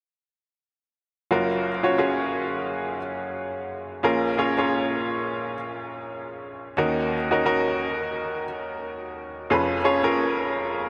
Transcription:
1.31 F#1 F#2 C#4 F4 F#4 A#4
1.83 C#4 F4 F#4 C#5
1.98 C#4 F4 F#4 G#4
4.03 A#1 A#2 C#4 F4 G#4 A#4
4.38 C#4 F4 G#4 C#5
4.57 C#4 F4 G#4 C#5
6.77 D#2 D#3 C#4 D#4 F#4 A#4
7.31 C#4 D#4 F#4 A#4
7.45 C#4 D#4 F#4 A#4
9.50 F1 F2 C#4 F4 G#4 B4
9.84 C#4 F4 G#4 C#5
10.03 C#4 F4 G#4 A#4

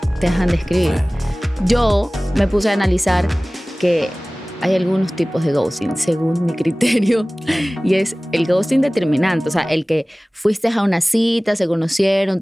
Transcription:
Already playing: D#4 A#4 G#5
0.03 D#1, kick, closed hi-hat, shaker
0.16 closed hi-hat, shaker
0.26 D#1 A#3 D#4 F#4, open hi-hat, shaker
0.39 closed hi-hat, shaker
0.49 kick, snare, clap, closed hi-hat, shaker
0.63 closed hi-hat, shaker
0.73 D#2, open hi-hat, shaker
0.86 A#3 D#4 F#4, closed hi-hat, shaker
0.96 kick, closed hi-hat, shaker
1.09 D#1, closed hi-hat, shaker
1.20 open hi-hat, shaker
1.33 shaker
1.43 kick, snare, clap, closed hi-hat, shaker
1.56 D#1, closed hi-hat, shaker
1.67 D#1, open hi-hat, shaker
1.80 closed hi-hat, shaker
1.90 kick, closed hi-hat, shaker
2.03 open hi-hat, shaker
2.13 F#1 A#3 D#4 F#4, open hi-hat, shaker
2.27 closed hi-hat, shaker
2.37 kick, snare, clap, closed hi-hat, shaker
2.50 closed hi-hat, shaker
2.60 open hi-hat, shaker
2.73 A#3 D#4 F#4, closed hi-hat, shaker
2.84 kick, closed hi-hat, shaker
2.97 closed hi-hat, shaker
3.07 D#2, snare, open hi-hat, shaker
3.20 closed hi-hat, shaker
3.31 A#3 D#4 F#4, kick, snare, clap, closed hi-hat, shaker
3.44 snare, closed hi-hat, shaker
3.54 snare, open hi-hat, shaker
3.67 snare, closed hi-hat, shaker
3.77 D#3 A#3 F#4, closed hi-hat, downlifter
4.01 A#3 D#4 F#4
4.14 closed hi-hat
4.25 closed hi-hat
4.48 closed hi-hat
4.61 A#3 D#4 F#4, closed hi-hat
5.08 closed hi-hat
5.18 closed hi-hat
5.42 closed hi-hat
5.55 closed hi-hat
5.65 closed hi-hat
5.89 A#3 D#4 F#4
6.02 closed hi-hat
6.12 closed hi-hat
6.35 closed hi-hat
6.48 A#3 D#4 F#4, closed hi-hat
6.59 closed hi-hat
6.82 closed hi-hat
6.96 closed hi-hat
7.06 closed hi-hat
7.29 closed hi-hat
7.42 closed hi-hat
7.53 D#4, closed hi-hat
7.76 A#3 D#4 F#4
7.89 closed hi-hat
8.00 closed hi-hat
8.23 closed hi-hat
8.36 A#3 D#4 F#4, closed hi-hat
8.83 closed hi-hat
8.93 closed hi-hat
9.17 closed hi-hat
9.30 closed hi-hat
9.40 closed hi-hat
9.64 A#3 D#4 F#4

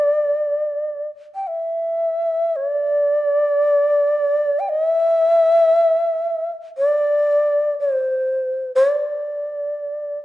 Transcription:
Already playing: D5
1.35 G5
1.47 E5
2.56 D5
4.59 G5
4.69 D#5
4.85 E5
6.78 D5
7.80 C5
8.75 D5

